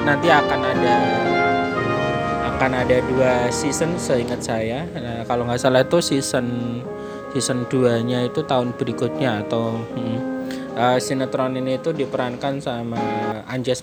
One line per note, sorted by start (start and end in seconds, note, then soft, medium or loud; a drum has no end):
0.00 0.14 A#2 loud
0.00 0.70 F3 medium
0.00 0.74 D4 medium
0.00 0.18 F4 medium
0.00 0.70 F4 medium
0.00 0.70 D5 medium
0.22 0.65 F2 medium
0.22 0.70 G4 loud
0.22 0.70 D5 loud
0.22 concert bass drum medium
0.22 snare medium
0.49 0.58 F3 medium
0.49 0.58 D4 medium
0.49 0.58 F4 medium
0.62 snare medium
0.74 1.19 F2 loud
0.74 1.21 G#3 medium
0.74 1.21 C4 medium
0.74 1.21 F4 loud
0.74 1.21 F4 medium
0.74 2.73 G#4 loud
0.74 1.72 C5 medium
0.74 0.97 G#5 loud
0.74 concert bass drum loud
0.74 snare medium
0.74 crash soft
1.00 1.23 G5 loud
1.12 snare medium
1.24 1.70 F2 medium
1.24 1.72 G#3 medium
1.24 1.72 C4 medium
1.24 1.72 F4 medium
1.24 1.78 G#4 loud
1.24 1.72 F5 loud
1.24 concert bass drum medium
1.24 snare medium
1.50 snare medium
1.63 snare medium
1.75 2.21 C#2 loud
1.75 2.73 G#3 medium
1.75 2.74 G#3 medium
1.75 2.77 A#3 medium
1.75 2.73 F4 medium
1.75 2.03 G4 loud
1.75 2.76 A#4 medium
1.75 2.47 D#5 loud
1.75 concert bass drum medium
2.01 2.26 F4 medium
2.01 snare medium
2.27 2.71 C#2 medium
2.27 2.54 D#4 medium
2.27 concert bass drum medium
2.27 snare medium
2.51 2.80 F4 medium
2.51 2.62 C#5 medium
2.65 snare medium
2.76 3.22 D#2 medium
2.76 4.56 G3 medium
2.76 4.52 A#3 medium
2.76 4.52 D#4 medium
2.76 4.55 G4 medium
2.76 3.24 G4 medium
2.76 4.51 A#4 loud
2.76 4.51 A#4 medium
2.76 concert bass drum medium
2.76 snare medium
3.15 snare soft
3.28 3.73 D#2 medium
3.28 3.52 G4 medium
3.28 concert bass drum medium
3.28 snare medium
3.53 3.77 F4 medium
3.53 snare medium
3.66 snare medium
3.79 4.24 D#2 medium
3.79 4.26 D#4 medium
3.79 concert bass drum medium
3.79 snare medium
4.30 4.67 D#2 medium
4.30 4.77 C#4 medium
4.30 concert bass drum medium
4.30 snare medium
4.80 5.23 G#2 soft
4.80 5.41 G#3 medium
4.80 6.81 G#4 soft
4.80 6.80 C5 soft
4.80 concert bass drum medium
5.06 5.16 G#3 soft
5.06 5.16 C4 soft
5.06 5.16 G#4 soft
5.06 5.16 D#5 soft
5.06 snare soft
5.32 5.74 D#2 soft
5.32 concert bass drum medium
5.57 5.67 G#3 soft
5.57 5.66 C4 soft
5.57 5.85 C4 medium
5.57 5.66 G#4 soft
5.57 5.67 D#5 soft
5.57 snare soft
5.82 6.25 G#2 soft
5.82 6.33 D#4 medium
5.82 concert bass drum medium
6.08 6.17 G#3 soft
6.08 6.17 C4 soft
6.08 6.17 G#4 soft
6.08 6.18 D#5 soft
6.08 snare soft
6.33 6.76 D#2 soft
6.33 6.69 C4 medium
6.33 concert bass drum medium
6.59 6.68 G#3 soft
6.59 6.68 C4 soft
6.59 6.68 G#4 soft
6.59 6.68 D#5 soft
6.59 snare soft
6.73 6.84 A#3 medium
6.84 7.27 F2 medium
6.84 7.20 G#3 medium
6.84 8.84 G#4 soft
6.84 8.84 C#5 soft
6.84 concert bass drum medium
7.10 7.19 G#3 soft
7.10 7.19 C#4 soft
7.10 7.20 G#4 soft
7.10 7.20 C#5 soft
7.10 snare soft
7.24 7.29 C4 medium
7.35 7.78 F2 soft
7.35 7.71 A#3 medium
7.35 concert bass drum medium
7.61 7.70 G#3 soft
7.61 7.70 C#4 soft
7.61 7.70 G#4 soft
7.61 7.70 C#5 soft
7.61 snare soft
7.74 7.86 G#3 medium
7.86 8.29 F2 medium
7.86 8.59 G#3 medium
7.86 concert bass drum medium
8.11 8.21 G#3 soft
8.11 8.21 C#4 soft
8.11 8.21 G#4 soft
8.11 8.21 C#5 soft
8.11 snare soft
8.37 8.80 F2 soft
8.37 concert bass drum medium
8.63 8.72 G#3 soft
8.63 8.72 C#4 medium
8.63 8.72 G#4 soft
8.63 8.72 C#5 soft
8.63 snare soft
8.88 9.31 D#2 medium
8.88 9.61 D#4 medium
8.88 9.86 G4 soft
8.88 9.86 A#4 medium
8.88 concert bass drum medium
9.14 9.23 A#3 soft
9.14 9.23 G4 soft
9.14 9.23 D#5 soft
9.14 snare soft
9.40 9.82 A#1 medium
9.40 concert bass drum medium
9.65 9.74 A#3 medium
9.65 9.92 C#4 medium
9.65 9.74 G4 medium
9.65 9.74 D#5 soft
9.65 snare soft
9.89 10.33 F2 medium
9.89 10.66 C4 medium
9.89 10.37 G#4 soft
9.89 10.41 C5 soft
9.89 concert bass drum medium
10.16 10.26 G#3 soft
10.16 10.26 C4 soft
10.16 10.26 G#4 soft
10.16 10.26 G#5 soft
10.16 snare soft
10.41 10.84 D#2 soft
10.41 10.92 G4 soft
10.41 10.92 C#5 soft
10.41 concert bass drum medium
10.67 10.78 G3 medium
10.67 10.76 A#3 soft
10.67 10.76 C#4 soft
10.67 10.76 G4 soft
10.67 10.77 D#5 soft
10.67 snare soft
10.91 11.35 G#2 soft
10.91 12.67 G#3 medium
10.91 12.70 G#4 soft
10.91 12.70 C5 soft
10.91 concert bass drum medium
11.18 11.27 G#3 soft
11.18 11.27 C4 soft
11.18 11.27 G#4 soft
11.18 11.28 D#5 soft
11.18 snare soft
11.43 11.81 D#2 soft
11.43 concert bass drum medium
11.68 11.78 G#3 soft
11.68 11.78 C4 soft
11.68 11.78 G#4 soft
11.68 11.78 D#5 soft
11.68 snare soft
11.94 12.37 G#2 soft
11.94 concert bass drum medium
11.94 snare medium
12.20 12.29 G#3 soft
12.20 12.29 C4 soft
12.20 12.29 G#4 soft
12.20 12.29 D#5 soft
12.45 12.88 D#2 medium
12.45 concert bass drum medium
12.45 snare soft
12.71 12.80 G#3 soft
12.71 12.80 C4 soft
12.71 12.80 G#4 soft
12.71 12.80 D#5 soft
12.95 13.32 G#2 medium
12.95 13.32 G#3 medium
12.95 13.07 C4 medium
12.95 13.32 C4 medium
12.95 13.32 G#4 loud
12.95 13.32 G#4 medium
12.95 13.32 G#5 medium
12.95 concert bass drum medium
12.95 snare medium
12.95 crash medium
13.21 13.31 G#3 medium
13.21 13.31 C4 medium
13.21 13.31 D#4 medium
13.21 13.32 F4 medium
13.21 snare medium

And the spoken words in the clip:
nanti akan ada akan ada dua season seingat saya. Nah, kalau nggak salah itu season season 2 nya itu tahun berikutnya atau hmm, uh, sinetron ini itu diperankan sama Anjas